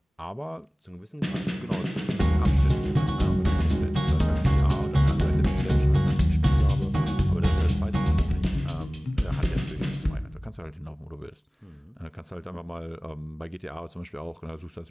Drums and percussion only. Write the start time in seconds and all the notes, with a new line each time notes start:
1.22 snare
1.34 snare
1.47 snare
1.71 snare
1.84 snare
1.96 snare
2.09 snare
2.20 kick, closed hi-hat, shekere
2.33 closed hi-hat, high conga
2.45 kick, snare, closed hi-hat, high conga, shekere
2.57 snare, shekere
2.69 snare, closed hi-hat, shekere
2.83 snare, closed hi-hat, high conga
2.95 closed hi-hat, low conga, shekere
3.08 high conga, shekere
3.20 kick, closed hi-hat, shekere
3.33 high conga
3.45 kick, snare, closed hi-hat, high conga
3.58 snare, shekere
3.70 closed hi-hat, high conga, shekere
3.95 closed hi-hat, low conga, shekere
4.08 closed hi-hat, shekere
4.20 kick, closed hi-hat, shekere
4.34 snare
4.44 kick, snare, closed hi-hat, high conga, shekere
4.58 shekere
4.70 closed hi-hat, shekere
4.83 closed hi-hat
4.95 closed hi-hat, low conga, shekere
5.07 high conga, shekere
5.20 kick, closed hi-hat, shekere
5.33 high conga
5.44 kick, snare, closed hi-hat, high conga
5.57 snare, closed hi-hat, shekere
5.69 closed hi-hat, high conga, shekere
5.94 closed hi-hat, high conga, low conga, shekere
6.07 snare, shekere
6.19 kick, closed hi-hat, shekere
6.33 closed hi-hat
6.44 kick, snare, closed hi-hat, high conga, shekere
6.57 snare, shekere
6.69 closed hi-hat, shekere
6.82 closed hi-hat, high conga
6.94 closed hi-hat, low conga, shekere
7.07 high conga, shekere
7.19 kick, closed hi-hat, shekere
7.44 kick, snare, closed hi-hat, high conga
7.57 snare, shekere
7.69 closed hi-hat, high conga, shekere
7.94 closed hi-hat, high conga, low conga, shekere
8.06 closed hi-hat, shekere
8.18 kick, closed hi-hat
8.31 kick
8.43 kick, snare, closed hi-hat
8.57 snare
8.68 closed hi-hat
8.81 closed hi-hat
8.94 closed hi-hat
9.18 kick, closed hi-hat
9.31 snare
9.42 kick, snare, closed hi-hat
9.55 snare, closed hi-hat
9.67 closed hi-hat
9.81 snare
9.93 closed hi-hat
10.05 kick